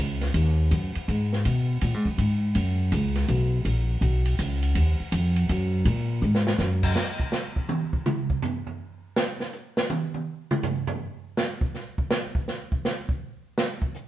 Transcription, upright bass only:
0.00 0.33 C#2 medium
0.34 0.70 D#2 medium
0.71 0.94 F#2 medium
0.96 muted upright bass stroke soft
1.08 1.44 G#2 medium
1.45 1.81 B2 medium
1.82 1.94 A#2 medium
1.94 2.06 G#2 medium
2.06 2.17 F#2 medium
2.18 2.54 G#2 medium
2.55 2.91 F#2 medium
2.92 3.28 C#2 medium
3.28 3.64 B1 medium
3.65 4.01 A#1 medium
4.01 4.37 B1 medium
4.39 4.74 C#2 medium
4.75 4.98 D#2 medium
5.00 muted upright bass stroke soft
5.12 5.48 F2 loud
5.50 5.85 F#2 medium
5.85 6.21 A#2 medium
6.22 6.58 G#2 medium
6.58 6.95 F#2 medium

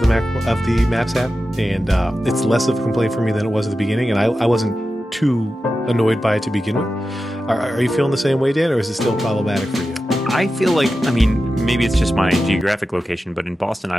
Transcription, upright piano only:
0.02 2.23 C4 medium
0.02 2.24 F4 soft
0.02 0.11 G4 soft
0.11 2.28 A4 medium
2.26 3.36 C3 medium
2.26 4.47 C4 medium
2.26 4.47 E4 soft
2.26 4.48 G4 medium
4.51 5.62 C4 medium
4.51 5.64 F4 medium
4.51 5.64 A4 medium
5.64 6.72 D3 medium
5.64 6.75 A3 medium
5.64 6.75 C4 medium
5.64 6.73 D4 medium
5.64 5.71 E4 soft
5.64 6.76 C5 medium
5.71 6.79 F#4 medium
6.75 7.83 G2 medium
6.75 7.86 D4 medium
6.75 7.87 G4 medium
6.75 7.87 B4 medium
7.87 8.98 D4 medium
7.87 8.97 F4 medium
7.87 8.99 A#4 medium
8.99 10.06 C3 medium
8.99 10.07 C4 medium
8.99 10.10 F4 medium
8.99 9.05 G#4 medium
9.06 10.13 A4 medium
10.09 11.16 C3 medium
10.09 12.27 C4 medium
10.09 12.27 E4 medium
10.09 12.28 G4 medium
12.31 12.61 C3 medium
12.31 12.61 C4 medium
12.31 12.38 D4 soft
12.31 12.61 G4 medium
12.38 12.61 E4 medium

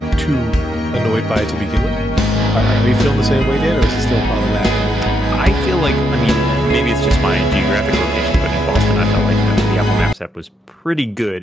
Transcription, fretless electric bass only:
0.13 0.49 D#2 medium
0.53 0.90 D#2 medium
0.94 1.30 G2 medium
1.35 1.72 D#2 medium
1.77 2.13 G1 medium
2.18 2.54 G#1 loud
2.60 2.95 G#1 loud
3.01 3.37 G#1 medium
3.41 3.77 G#1 loud
3.82 4.18 G#1 loud
4.24 4.60 G#1 loud
4.65 5.01 G#1 loud
5.06 5.42 G#1 medium
5.47 5.83 C#2 medium
5.87 6.24 C#2 medium
6.29 6.65 C#2 loud
6.70 7.06 C#2 loud
7.11 7.47 C#2 loud
7.52 7.88 C#2 loud
7.93 8.29 C#2 loud
8.34 8.70 C#2 loud
8.76 9.12 G#1 loud
9.16 9.52 G#1 loud
9.57 9.93 G#1 loud
9.99 10.13 G#1 loud

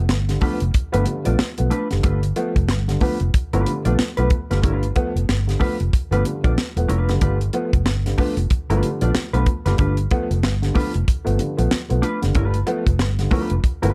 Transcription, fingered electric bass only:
0.00 0.10 F1 medium
0.10 0.36 G1 medium
0.62 0.72 F1 medium
0.75 muted fingered electric bass stroke medium
0.94 1.05 G1 medium
1.27 1.37 A#1 medium
1.40 muted fingered electric bass stroke soft
1.60 1.70 B1 medium
1.93 2.03 F#1 medium
2.04 2.31 G1 loud
2.56 2.70 F1 loud
2.70 2.96 G1 loud
3.21 3.31 F1 loud
3.53 3.64 G1 medium
3.86 3.96 A#1 medium
4.00 muted fingered electric bass stroke soft
4.18 4.29 B1 medium
4.51 4.64 F#1 medium
4.64 4.90 G1 medium
5.15 5.26 F1 medium
5.29 5.55 G1 medium
5.81 5.91 F1 medium
6.11 6.22 G1 loud
6.44 6.55 A#1 medium
6.76 6.87 E1 loud
6.89 7.08 F1 medium
7.08 7.19 F#1 loud
7.21 7.48 G1 loud
7.73 7.85 F1 medium
7.85 8.12 G1 medium
8.37 8.48 F1 medium
8.51 muted fingered electric bass stroke soft
8.70 8.80 G1 loud
9.02 9.13 A#1 medium
9.16 muted fingered electric bass stroke soft
9.33 9.44 B1 medium
9.66 9.76 F#1 medium
9.79 10.05 G1 loud
10.31 10.44 F1 loud
10.44 10.70 G1 medium
10.95 11.06 F1 medium
11.08 muted fingered electric bass stroke soft
11.27 11.37 G1 medium
11.59 11.69 A#1 medium
11.91 12.01 B1 medium
12.23 12.34 F#1 medium
12.35 12.61 G1 loud
12.87 13.01 F1 medium
13.01 13.27 G1 loud
13.51 13.62 F1 medium
13.63 muted fingered electric bass stroke soft
13.83 13.94 G1 medium

